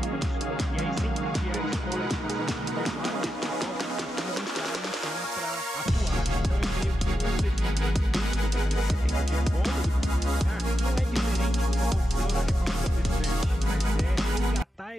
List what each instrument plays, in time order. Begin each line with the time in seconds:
Already playing: analog synth pad C#3 F#3 G#3 D#4 F5, synth keys D#3 F#3 G#3 C#4 F5, supersaw synth D#3 A#3 F#4 G#4 C#5 F5, riser
0.03 synth arpeggio sound F4, closed hi-hat
0.13 synth arpeggio sound C#4
0.22 synth arpeggio sound F#4, kick, snare, closed hi-hat
0.41 synth arpeggio sound D#4, closed hi-hat
0.50 synth arpeggio sound A#4
0.60 synth arpeggio sound C#4, kick, snare, closed hi-hat
0.76 synth keys D#3 F#3 G#3 C#4 F5, supersaw synth D#3 A#3 F#4 G#4 C#5 F5, synth arpeggio sound F4, closed hi-hat
0.88 synth arpeggio sound C#4
0.97 synth arpeggio sound F#4, kick, snare, closed hi-hat
1.16 synth arpeggio sound D#4, closed hi-hat
1.26 synth arpeggio sound A#4
1.33 synth keys B2 F#3 G#3 D#4, analog synth pad B2 F#4 A#5, supersaw synth G#3 G#4 A#4 B4 F#5, synth arpeggio sound D#4, kick, snare, closed hi-hat
1.54 synth arpeggio sound G#4, closed hi-hat
1.64 synth arpeggio sound D#4
1.73 synth arpeggio sound A#4, kick, snare, closed hi-hat
1.92 synth arpeggio sound F#4, closed hi-hat
2.01 synth arpeggio sound D#5
2.10 synth keys B2 F#3 G#3 A#3 D#4, synth arpeggio sound D#4, kick, snare, closed hi-hat
2.30 supersaw synth G#3 G#4 A#4 B4 F#5, synth arpeggio sound G#4, closed hi-hat
2.39 synth arpeggio sound D#4
2.47 synth keys B2 F#3 G#3 D#4, synth arpeggio sound A#4, kick, snare, closed hi-hat
2.67 synth arpeggio sound F#4, closed hi-hat
2.77 synth arpeggio sound D#5
2.84 synth keys C#3 F3 G#3 B3 D#4, analog synth pad C#3 F3 D#4 B4, synth arpeggio sound C#4, supersaw synth C#4 G#4 F5, kick, snare, closed hi-hat
3.05 synth arpeggio sound F4, snare, closed hi-hat
3.15 synth arpeggio sound C#4
3.24 synth arpeggio sound G#4, kick, snare, closed hi-hat
3.43 synth arpeggio sound D#4, snare, closed hi-hat
3.52 synth arpeggio sound C#5
3.62 synth arpeggio sound C#4, kick, snare, closed hi-hat
3.78 synth keys C#3 F3 G#3 B3 D#4, supersaw synth C#4 G#4 B4 D#5 F5, synth arpeggio sound F4, snare, closed hi-hat
3.90 synth arpeggio sound C#4
3.99 synth arpeggio sound G#4, kick, snare, closed hi-hat
4.18 synth arpeggio sound D#4, snare, closed hi-hat
4.28 synth arpeggio sound C#5
4.35 synth keys C#3 F3 G#3 A#3, analog synth pad G#3 F4 A#4, supersaw synth A#3 A#4 C#5 F5 G#5, synth arpeggio sound C#4, kick, snare, closed hi-hat
4.39 synth keys F4
4.47 snare
4.56 synth arpeggio sound G#4, snare, closed hi-hat
4.65 synth arpeggio sound C#4, snare
4.75 synth arpeggio sound A#4, kick, snare, closed hi-hat
4.84 snare
4.94 synth arpeggio sound F4, snare, closed hi-hat
5.03 synth arpeggio sound F5, snare
5.31 supersaw synth A#3 A#4 C#5 F5 A#5
5.69 supersaw synth A#3 A#4 C#5 F5 C#6
5.88 sub bass D#1, analog synth pad C#3 F#3 G#4 F5, supersaw synth D#3 A#3 F#4 G#4 C#5 F5, kick, closed hi-hat, crash, impact
6.07 closed hi-hat
6.26 closed hi-hat
6.45 kick, closed hi-hat
6.63 snare, closed hi-hat
6.82 sub bass D#1, supersaw synth D#3 A#3 F#4 G#4 C#5 F5, kick, closed hi-hat
7.01 kick, closed hi-hat
7.20 closed hi-hat
7.39 sub bass G#1, analog synth pad B3, kick, closed hi-hat
7.58 closed hi-hat
7.77 closed hi-hat
7.96 kick, closed hi-hat
8.14 snare, closed hi-hat
8.33 sub bass G#1, supersaw synth G#3 G#4 A#4 B4 F#5, closed hi-hat
8.52 closed hi-hat
8.71 closed hi-hat
8.90 sub bass C#2, analog synth pad D#3 C#4 F4, supersaw synth C#4 G#4 B4 D#5 F5, kick, closed hi-hat
9.09 closed hi-hat
9.28 closed hi-hat
9.46 kick, closed hi-hat
9.65 snare, closed hi-hat
9.84 sub bass C#2, supersaw synth B4, kick, closed hi-hat
10.03 kick, closed hi-hat
10.22 closed hi-hat
10.41 sub bass A#1, analog synth pad F3 A#3 G#4, supersaw synth A#3 A#4 C#5 F5 G#5, kick, closed hi-hat
10.60 closed hi-hat
10.79 closed hi-hat
10.97 kick, closed hi-hat
11.16 snare, closed hi-hat
11.35 sub bass A#1, supersaw synth A#3 A#4 C#5 F5 G#5, closed hi-hat
11.54 closed hi-hat
11.73 closed hi-hat
11.92 sub bass D#1, supersaw synth D#3 A#3 F#4 G#4 C#5 F5, analog synth pad F#3 F5, kick, closed hi-hat
12.11 closed hi-hat
12.29 closed hi-hat
12.48 kick, closed hi-hat
12.67 snare, closed hi-hat
12.86 sub bass D#1, supersaw synth D#3 A#3 F#4 C#5, kick, closed hi-hat
13.05 kick, closed hi-hat
13.24 open hi-hat
13.43 sub bass G#1, supersaw synth G#3 G#4 A#4 B4 F#5, analog synth pad B3 G#4, kick, closed hi-hat
13.62 closed hi-hat
13.80 closed hi-hat
13.99 kick, closed hi-hat
14.18 snare, closed hi-hat
14.37 sub bass G#1, supersaw synth G#3 G#4 A#4 B4 F#5, closed hi-hat
14.56 closed hi-hat